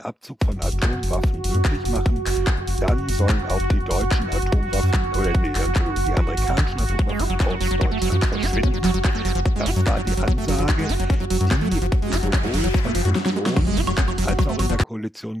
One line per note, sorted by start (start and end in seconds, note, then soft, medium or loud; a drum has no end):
0.41 13.15 F#4 medium
0.41 kick loud
0.41 closed hi-hat medium
0.52 0.59 F#1 medium
0.52 closed hi-hat soft
0.62 0.69 F#1 loud
0.62 open hi-hat loud
0.72 0.79 F#1 loud
0.72 closed hi-hat medium
0.82 kick loud
0.82 clap loud
0.82 closed hi-hat soft
0.93 1.00 F#1 medium
0.93 closed hi-hat soft
1.03 1.10 F#1 loud
1.03 open hi-hat medium
1.13 1.21 F#1 medium
1.13 closed hi-hat medium
1.24 kick loud
1.24 closed hi-hat medium
1.34 1.41 F#1 medium
1.34 closed hi-hat soft
1.44 1.51 F#1 loud
1.44 open hi-hat loud
1.54 1.62 F#2 medium
1.54 closed hi-hat medium
1.65 kick loud
1.65 clap loud
1.65 closed hi-hat medium
1.75 1.82 F#1 medium
1.75 closed hi-hat soft
1.85 1.93 F#1 medium
1.85 open hi-hat medium
1.96 2.03 F#1 medium
1.96 closed hi-hat medium
2.06 kick loud
2.06 closed hi-hat medium
2.16 2.23 F#1 medium
2.16 closed hi-hat soft
2.26 2.34 F#1 loud
2.26 clap medium
2.26 open hi-hat loud
2.37 2.44 F#1 loud
2.37 closed hi-hat medium
2.47 kick loud
2.47 clap loud
2.47 closed hi-hat soft
2.57 2.64 F#1 medium
2.57 closed hi-hat soft
2.67 2.75 F#1 loud
2.67 open hi-hat medium
2.78 2.85 F#1 loud
2.78 closed hi-hat medium
2.88 kick loud
2.88 closed hi-hat medium
2.98 3.06 F#1 medium
2.98 closed hi-hat soft
3.09 3.16 F#1 medium
3.09 open hi-hat loud
3.19 3.26 F#2 medium
3.19 closed hi-hat medium
3.29 kick loud
3.29 clap loud
3.29 closed hi-hat medium
3.39 3.47 F#1 medium
3.39 closed hi-hat soft
3.50 3.57 F#1 medium
3.50 open hi-hat medium
3.60 3.67 F#1 medium
3.60 closed hi-hat medium
3.70 kick loud
3.70 closed hi-hat soft
3.80 3.88 F#1 medium
3.80 closed hi-hat soft
3.91 3.98 F#1 loud
3.91 open hi-hat loud
4.01 4.08 F#1 medium
4.01 closed hi-hat soft
4.11 kick loud
4.11 clap loud
4.11 closed hi-hat soft
4.22 4.29 F#1 medium
4.22 closed hi-hat soft
4.32 4.39 F#1 loud
4.32 open hi-hat medium
4.42 4.49 F#1 medium
4.42 closed hi-hat medium
4.52 kick loud
4.52 closed hi-hat medium
4.63 4.70 F#1 medium
4.63 closed hi-hat soft
4.73 4.80 F#1 loud
4.73 open hi-hat loud
4.83 4.90 F#2 medium
4.83 closed hi-hat soft
4.93 kick loud
4.93 clap loud
4.93 closed hi-hat medium
5.04 5.11 F#1 medium
5.04 closed hi-hat soft
5.14 5.21 F#1 medium
5.14 open hi-hat medium
5.24 5.32 F#1 medium
5.24 closed hi-hat soft
5.35 kick loud
5.35 closed hi-hat soft
5.45 5.52 F#1 medium
5.45 closed hi-hat soft
5.55 5.62 F#1 loud
5.55 clap medium
5.55 open hi-hat loud
5.65 5.73 F#1 medium
5.65 closed hi-hat soft
5.76 kick loud
5.76 clap loud
5.76 closed hi-hat soft
5.86 5.93 F#1 medium
5.86 closed hi-hat soft
5.96 6.03 F#1 loud
5.96 open hi-hat medium
6.06 6.14 F#1 loud
6.06 closed hi-hat soft
6.17 kick loud
6.17 closed hi-hat soft
6.27 6.34 F#1 medium
6.27 closed hi-hat soft
6.37 6.45 G#1 loud
6.37 open hi-hat loud
6.48 6.55 F#1 medium
6.48 closed hi-hat soft
6.58 kick loud
6.58 clap loud
6.58 closed hi-hat medium
6.68 6.75 F#1 medium
6.68 closed hi-hat soft
6.78 6.86 G#1 medium
6.78 open hi-hat loud
6.89 6.96 F#1 medium
6.89 closed hi-hat medium
6.99 7.02 F#3 medium
6.99 kick loud
6.99 closed hi-hat soft
7.09 7.16 F#1 medium
7.09 7.21 G#3 medium
7.09 closed hi-hat soft
7.19 7.27 F#1 loud
7.19 7.24 F#4 medium
7.19 open hi-hat loud
7.30 7.37 F#1 medium
7.30 7.34 F#3 medium
7.30 closed hi-hat soft
7.40 7.45 C#4 medium
7.40 kick loud
7.40 clap loud
7.40 closed hi-hat soft
7.50 7.58 F#1 medium
7.50 7.55 F#3 medium
7.50 closed hi-hat soft
7.61 7.68 F#1 loud
7.61 7.68 F#3 medium
7.61 open hi-hat medium
7.71 7.78 F#1 medium
7.71 7.76 F#3 medium
7.71 closed hi-hat medium
7.81 7.86 F#3 loud
7.81 kick loud
7.81 closed hi-hat soft
7.91 7.99 F#1 medium
7.91 7.98 A3 medium
7.91 closed hi-hat soft
8.02 8.09 F#1 loud
8.02 8.09 F#3 medium
8.02 open hi-hat loud
8.12 8.19 F#2 medium
8.12 8.17 F3 medium
8.12 closed hi-hat medium
8.22 8.25 F#3 medium
8.22 kick loud
8.22 clap loud
8.22 closed hi-hat soft
8.32 8.40 F#1 medium
8.32 8.44 G#3 medium
8.32 closed hi-hat soft
8.43 8.50 F#1 loud
8.43 8.47 F#4 medium
8.43 open hi-hat medium
8.53 8.60 F#1 loud
8.53 8.58 F#3 medium
8.53 closed hi-hat soft
8.63 8.68 C#4 medium
8.63 kick loud
8.63 closed hi-hat medium
8.74 8.81 F#1 medium
8.74 8.78 F#3 medium
8.74 closed hi-hat soft
8.84 8.91 F#1 loud
8.84 8.91 F#3 medium
8.84 clap medium
8.84 open hi-hat loud
8.94 9.01 F#1 medium
8.94 8.99 F#3 medium
8.94 closed hi-hat medium
9.04 9.09 F#3 loud
9.04 kick loud
9.04 clap loud
9.04 closed hi-hat medium
9.15 9.22 F#1 medium
9.15 9.22 A3 medium
9.15 closed hi-hat soft
9.25 9.32 F#1 loud
9.25 9.32 F#3 medium
9.25 open hi-hat medium
9.35 9.42 F#1 loud
9.35 9.40 F3 medium
9.35 closed hi-hat medium
9.46 9.48 F#3 medium
9.46 kick loud
9.46 closed hi-hat soft
9.56 9.63 F#1 medium
9.56 9.68 G#3 medium
9.56 closed hi-hat soft
9.66 9.73 F#1 loud
9.66 9.71 F#4 medium
9.66 open hi-hat loud
9.76 9.84 F#2 medium
9.76 9.81 F#3 medium
9.76 closed hi-hat soft
9.87 9.91 C#4 medium
9.87 kick loud
9.87 clap loud
9.87 closed hi-hat medium
9.97 10.04 F#1 medium
9.97 10.02 F#3 medium
9.97 closed hi-hat soft
10.07 10.14 F#1 medium
10.07 10.14 F#3 medium
10.07 open hi-hat medium
10.17 10.25 F#1 medium
10.17 10.22 F#3 medium
10.17 closed hi-hat medium
10.28 10.32 F#3 loud
10.28 kick loud
10.28 closed hi-hat medium
10.38 10.45 F#1 medium
10.38 10.45 A3 medium
10.38 closed hi-hat soft
10.48 10.56 F#1 loud
10.48 10.55 F#3 medium
10.48 open hi-hat medium
10.59 10.66 F#1 loud
10.59 10.63 F3 medium
10.59 closed hi-hat medium
10.69 10.72 F#3 medium
10.69 kick loud
10.69 clap loud
10.69 closed hi-hat medium
10.79 10.86 F#1 medium
10.79 10.91 G#3 medium
10.79 closed hi-hat soft
10.89 10.97 F#1 loud
10.89 10.94 F#4 medium
10.89 open hi-hat medium
11.00 11.07 F#1 medium
11.00 11.04 F#3 medium
11.00 closed hi-hat medium
11.10 11.15 C#4 medium
11.10 kick loud
11.10 closed hi-hat medium
11.20 11.27 F#1 medium
11.20 11.25 F#3 medium
11.20 closed hi-hat soft
11.30 11.38 F#1 loud
11.30 11.37 F#3 medium
11.30 open hi-hat loud
11.41 11.48 F#2 medium
11.41 11.45 F#3 medium
11.41 closed hi-hat medium
11.51 11.56 F#3 loud
11.51 kick loud
11.51 clap loud
11.51 closed hi-hat medium
11.61 11.69 F#1 medium
11.61 11.68 A3 medium
11.61 closed hi-hat soft
11.72 11.79 F#1 loud
11.72 11.79 F#3 medium
11.72 open hi-hat medium
11.82 11.89 F#1 medium
11.82 11.87 F3 medium
11.82 closed hi-hat medium
11.92 11.95 F#3 medium
11.92 kick loud
11.92 closed hi-hat medium
11.92 noise sweep medium
12.02 12.10 F#1 medium
12.02 12.14 G#3 medium
12.02 closed hi-hat soft
12.13 12.20 F#1 loud
12.13 12.17 F#4 medium
12.13 clap medium
12.13 open hi-hat loud
12.23 12.30 F#1 loud
12.23 12.28 F#3 medium
12.23 closed hi-hat medium
12.33 12.38 C#4 medium
12.33 kick loud
12.33 clap loud
12.33 closed hi-hat medium
12.43 12.51 F#1 medium
12.43 12.48 F#3 medium
12.43 closed hi-hat soft
12.54 12.61 F#1 loud
12.54 12.61 F#3 medium
12.54 open hi-hat medium
12.64 12.71 F#1 medium
12.64 12.69 F#3 medium
12.64 closed hi-hat medium
12.74 12.79 F#3 loud
12.74 kick loud
12.74 closed hi-hat medium
12.85 12.92 F#1 medium
12.85 12.92 A3 medium
12.85 closed hi-hat soft
12.95 13.02 F#1 loud
12.95 13.02 F3 medium
12.95 open hi-hat loud
13.05 13.12 F#2 medium
13.05 13.10 F#4 medium
13.05 closed hi-hat medium
13.15 13.18 F#3 medium
13.15 snare medium
13.26 13.30 F#3 loud
13.26 snare medium
13.36 13.39 G#3 medium
13.46 13.49 F#3 medium
13.46 snare medium
13.56 13.59 F#3 medium
13.56 14.84 F#4 medium
13.56 kick loud
13.56 closed hi-hat medium
13.56 crash loud
13.56 impact medium
13.56 high woodblock soft
13.67 13.74 F#1 medium
13.67 13.78 G#3 medium
13.67 closed hi-hat soft
13.77 13.84 F#1 loud
13.77 13.82 F#4 medium
13.77 open hi-hat loud
13.87 13.95 F#1 medium
13.87 13.92 F#3 medium
13.87 closed hi-hat medium
13.87 high woodblock medium
13.98 14.02 C#4 medium
13.98 kick loud
13.98 clap loud
13.98 closed hi-hat medium
14.08 14.15 F#1 medium
14.08 14.13 F#3 medium
14.08 closed hi-hat soft
14.08 high woodblock soft
14.18 14.25 F#1 loud
14.18 14.25 F#3 medium
14.18 open hi-hat medium
14.28 14.36 F#1 medium
14.28 14.33 F#3 medium
14.28 closed hi-hat medium
14.39 14.43 F#3 loud
14.39 kick loud
14.39 closed hi-hat medium
14.39 high woodblock medium
14.49 14.56 F#1 medium
14.49 14.56 A3 medium
14.49 closed hi-hat soft
14.59 14.66 G#1 medium
14.59 14.66 F#3 medium
14.59 open hi-hat loud
14.59 high woodblock soft
14.69 14.77 F#1 medium
14.69 14.74 F3 medium
14.69 closed hi-hat medium
14.80 14.83 F#3 medium
14.80 kick loud
14.80 clap loud
14.80 closed hi-hat medium